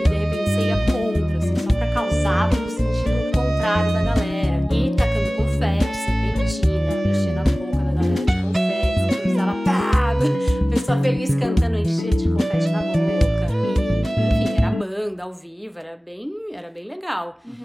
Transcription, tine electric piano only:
0.32 0.81 G3 medium
0.32 0.81 D#4 medium
0.32 0.81 F4 medium
0.32 0.81 D#5 medium
0.86 1.35 G3 medium
0.86 1.35 D#4 medium
0.86 1.36 F4 medium
0.86 1.36 D#5 medium
1.42 1.69 G3 medium
1.42 1.69 D#4 medium
1.42 1.70 F4 medium
1.42 1.70 D5 medium
1.95 2.44 A#3 medium
1.95 2.45 D4 medium
1.95 2.45 A4 medium
1.95 2.45 C5 medium
2.51 3.00 A#3 medium
2.51 3.00 D4 medium
2.51 3.00 A4 medium
2.51 3.00 D5 medium
3.05 3.33 A#3 medium
3.05 3.34 D4 medium
3.05 3.34 A4 medium
3.05 3.34 C5 medium
3.61 4.09 F3 medium
3.61 4.10 C#4 medium
3.61 4.10 D#4 medium
3.61 4.10 C5 medium
4.15 4.64 F3 medium
4.15 4.64 C#4 medium
4.15 4.65 D#4 medium
4.15 4.65 D#5 medium
4.43 4.69 G#5 medium
4.70 4.98 F3 medium
4.70 4.98 C#4 medium
4.70 4.98 D#4 medium
4.70 4.99 C5 medium
4.70 4.96 C#5 medium
5.24 5.74 A3 medium
5.24 5.74 C#4 medium
5.24 5.74 G#4 medium
5.24 5.74 B4 medium
5.79 6.28 A3 medium
5.79 6.28 C#4 medium
5.79 6.29 A4 medium
5.79 6.29 C#5 medium
6.34 6.62 A3 medium
6.34 6.62 C#4 medium
6.34 6.63 G#4 medium
6.34 6.63 C#5 medium
6.89 7.38 G3 medium
6.89 7.38 D#4 medium
6.89 7.38 F4 medium
6.89 7.39 D5 medium
7.45 7.93 B3 medium
7.45 7.94 D4 medium
7.45 7.94 F4 medium
7.45 7.94 C#5 medium
7.73 8.24 G#5 medium
8.00 8.27 B3 medium
8.00 8.28 D4 medium
8.00 8.28 F4 medium
8.00 8.28 G#4 medium
8.69 9.17 G#3 medium
8.69 9.17 E4 medium
8.69 9.18 F#4 medium
8.69 9.18 B4 medium
9.23 9.72 G#3 medium
9.23 9.73 B3 medium
9.23 9.72 E4 medium
9.23 9.72 F#4 medium
9.78 9.92 G#3 medium
9.78 9.92 E4 medium
9.78 9.93 F#4 medium
9.78 9.93 G#4 medium
10.33 10.82 F#3 medium
10.33 10.82 C#4 medium
10.33 10.82 D#4 medium
10.33 10.83 B4 medium
10.88 11.37 F#3 medium
10.88 11.37 C#4 medium
10.88 11.37 D#4 medium
10.88 11.37 B4 medium
11.43 11.57 F#3 medium
11.43 11.57 C#4 medium
11.43 11.57 D#4 medium
11.43 11.57 F#4 loud
11.98 12.46 F#3 medium
11.98 12.47 D4 medium
11.98 12.47 E4 medium
11.98 12.47 A4 medium
12.53 13.01 F#3 medium
12.53 13.02 D4 medium
12.53 13.02 E4 medium
12.53 13.02 B4 medium
13.07 13.21 F#3 medium
13.07 13.21 D4 medium
13.07 13.22 E4 medium
13.07 13.22 G#4 medium
13.63 14.11 G3 medium
13.63 14.11 B3 medium
13.63 14.12 D4 medium
13.63 14.12 A4 medium
14.17 14.66 G3 medium
14.17 14.66 B3 medium
14.17 14.66 D4 medium
14.17 14.66 A4 medium
14.72 14.81 G3 medium
14.72 14.81 B3 medium
14.72 14.81 D4 medium
14.72 14.81 A4 medium

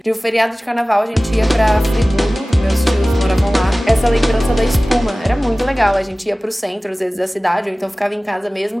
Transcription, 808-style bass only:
1.16 1.75 A1 loud
1.76 2.34 G1 medium
2.53 3.11 C2 loud
3.13 3.79 A#1 medium
3.89 4.48 E1 loud
4.49 5.07 D1 medium
5.25 5.84 G1 loud
5.85 6.46 F1 medium
6.45 6.60 D1 medium

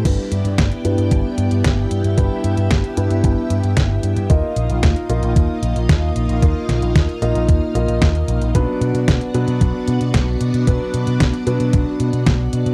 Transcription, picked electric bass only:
0.05 0.15 G1 loud
0.32 0.42 G2 medium
0.45 0.55 G2 medium
0.58 0.68 G1 medium
0.85 0.95 G2 medium
0.98 1.08 G2 loud
1.11 1.22 G1 loud
1.38 1.48 G2 medium
1.51 1.61 G2 medium
1.65 1.85 G1 medium
1.91 2.01 G2 medium
2.04 2.14 G2 loud
2.18 2.28 G1 medium
2.44 2.54 G2 medium
2.57 2.67 G2 medium
2.71 2.81 G1 medium
2.97 3.07 G2 medium
3.11 3.21 G2 loud
3.24 3.34 G1 loud
3.50 3.61 G2 medium
3.64 3.74 G2 medium
3.77 3.97 G1 loud
4.03 4.14 G2 medium
4.17 4.27 G2 medium
4.30 4.40 D#2 loud
4.56 4.67 A#1 medium
4.70 4.80 A#1 loud
4.83 4.93 D#2 medium
5.09 5.20 A#1 medium
5.23 5.33 A#1 loud
5.36 5.46 D#2 loud
5.62 5.73 A#1 medium
5.76 5.86 A#1 medium
5.89 6.10 D#2 loud
6.16 6.26 A#1 medium
6.29 6.39 A#1 medium
6.42 6.53 D#2 medium
6.69 6.79 A#1 medium
6.82 6.92 A#1 medium
6.95 7.06 D#2 medium
7.22 7.32 A#1 medium
7.35 7.45 A#1 loud
7.49 7.59 D#2 medium
7.75 7.85 A#1 medium
7.88 7.98 A#1 medium
8.02 8.22 D#2 medium
8.28 8.38 A#1 medium
8.41 8.52 A#1 medium
8.55 8.65 B1 medium
8.81 8.91 B2 medium
8.95 9.05 B2 medium
9.08 9.18 B1 medium
9.34 9.45 B2 medium
9.48 9.58 B2 loud
9.61 9.71 B1 loud
9.88 9.98 B2 medium
10.01 10.11 B2 medium
10.14 10.34 B1 medium
10.41 10.51 B2 medium
10.54 10.64 B2 loud
10.67 10.77 B1 medium
10.94 11.04 B2 medium
11.07 11.17 B2 loud
11.20 11.30 B1 medium
11.47 11.57 B2 medium
11.60 11.70 B2 loud
11.73 11.84 B1 loud
12.00 12.10 B2 medium
12.13 12.23 B2 medium
12.26 12.47 B1 loud
12.53 12.63 B2 medium
12.66 12.74 B2 loud

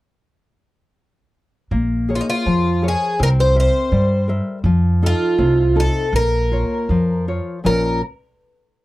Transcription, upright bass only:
1.71 2.20 A#1 medium
2.46 2.94 F2 medium
3.20 3.67 C2 medium
3.92 4.39 G2 medium
4.64 5.12 F2 medium
5.38 5.87 C2 medium
6.13 6.62 A#1 medium
6.89 7.39 F2 medium
7.65 8.00 A#1 medium

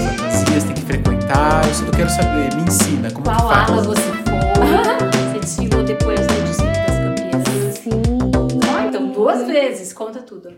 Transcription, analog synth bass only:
0.00 0.12 G1 loud
0.34 0.44 G2 loud
0.47 0.70 G2 loud
0.92 1.03 G1 medium
1.06 1.28 G2 loud
1.50 1.66 G1 loud
1.64 1.86 D2 medium
1.93 2.24 D2 medium
2.22 2.45 G1 loud
2.67 2.77 G2 loud
2.81 3.03 G2 loud
3.25 3.36 G1 medium
3.54 3.65 G1 medium
3.68 3.91 G2 medium
4.26 4.49 G1 loud
4.55 4.78 C2 loud
5.00 5.11 C3 medium
5.14 5.36 C3 loud
5.58 5.69 C2 medium
5.72 5.94 C3 loud
6.16 6.27 C2 medium
6.30 6.53 E2 medium
6.59 6.82 G1 medium
6.88 7.11 C2 loud
7.33 7.43 C3 medium
7.47 7.69 C3 loud
7.91 8.02 C2 medium
8.20 8.31 C2 medium
8.34 8.56 C3 medium

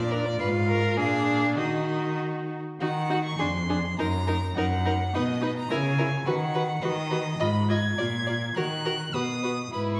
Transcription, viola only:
0.00 0.14 F4 medium
0.13 0.27 D4 medium
0.26 0.40 F4 medium
0.41 0.98 F4 medium
0.97 1.60 D4 medium
1.58 2.60 D#4 medium
2.81 2.89 D#4 medium
3.09 3.17 D#4 medium
3.40 3.48 D4 medium
3.69 3.77 D4 medium
3.99 4.07 D#4 medium
4.28 4.36 D#4 medium
4.57 4.65 D#4 medium
4.85 4.93 D#4 medium
5.14 5.22 D#4 medium
5.41 5.49 D#4 medium
5.70 5.78 E4 medium
5.99 6.07 E4 medium
6.27 6.35 F#4 medium
6.55 6.63 F#4 medium
6.83 6.91 F#4 medium
7.11 7.19 F#4 medium
7.40 7.48 F4 medium
7.69 7.77 F4 medium
7.99 8.07 F4 medium
8.28 8.36 F4 medium
8.57 8.65 F#4 medium
8.85 8.93 F#4 soft
9.14 9.22 F#4 soft
9.44 9.52 F#4 soft
9.72 9.99 E4 medium

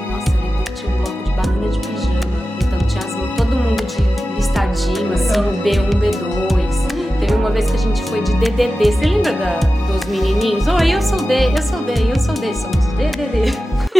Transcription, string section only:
0.00 1.41 G#4 medium
0.00 1.41 F#5 medium
0.00 7.25 B5 medium
0.00 1.41 D#6 medium
1.44 7.25 C#5 medium
1.44 4.53 G#5 medium
1.44 4.53 E6 medium
4.56 13.87 F#5 medium
4.56 7.26 E6 medium
7.28 10.76 C#5 medium
7.28 10.76 A#5 medium
7.28 13.87 D#6 medium
10.80 13.87 B3 medium
10.80 13.87 G#5 medium

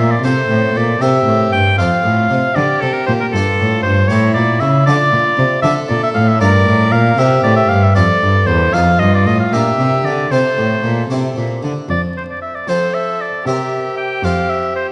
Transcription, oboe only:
0.00 0.12 E5 medium
0.11 0.24 D5 medium
0.24 0.79 C5 medium
0.77 1.03 D5 medium
1.02 1.52 E5 medium
1.52 1.77 G5 medium
1.78 2.57 F5 loud
2.55 2.82 D5 medium
2.81 2.95 A4 medium
2.94 3.06 A#4 medium
3.06 3.12 C5 medium
3.20 3.26 A#4 medium
3.32 3.82 A4 medium
3.83 4.10 C5 medium
4.09 4.33 C#5 medium
4.34 4.62 D5 medium
4.60 4.86 E5 medium
4.86 5.62 D5 loud
5.62 5.74 E5 loud
5.89 6.02 D5 medium
6.03 6.09 E5 medium
6.15 6.30 F5 medium
6.28 6.40 E5 medium
6.41 6.93 D5 loud
6.92 7.20 F5 loud
7.19 7.43 E5 loud
7.44 7.56 D5 medium
7.56 7.70 E5 loud
7.69 7.85 F5 loud
7.83 7.95 E5 medium
7.95 8.48 D5 loud
8.47 8.75 C5 medium
8.74 9.01 F5 loud
8.99 9.12 D#5 medium
9.15 9.28 D5 medium
9.27 9.39 D#5 medium
9.40 9.55 F5 medium
9.53 10.07 E5 loud
10.05 10.33 D5 medium
10.31 11.10 C5 medium
11.90 12.02 D5 medium
12.17 12.23 C5 medium
12.30 12.41 D5 medium
12.42 12.57 E5 medium
12.55 12.70 D5 medium
12.69 12.95 C5 medium
12.94 13.23 E5 medium
13.21 13.46 D5 medium
13.46 13.97 E5 medium
13.97 14.26 G5 medium
14.24 14.51 F5 medium
14.49 14.75 E5 medium
14.76 14.87 C5 medium

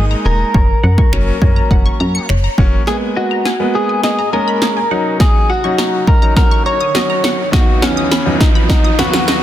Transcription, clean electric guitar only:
0.26 2.25 A#4 loud
2.88 2.96 G#4 medium
3.17 3.77 F#4 medium
3.75 4.03 G#4 medium
4.04 4.33 G#4 loud
4.33 5.17 A#4 medium
5.21 5.51 G#4 medium
5.50 6.04 F#4 medium
6.08 6.36 A#4 loud
6.37 6.66 A#4 loud
6.66 7.49 C#5 loud
7.53 7.83 F#4 medium
7.82 8.40 C#4 medium
8.40 8.48 D#4 medium
8.70 8.97 D#4 loud
8.99 9.43 F#4 loud

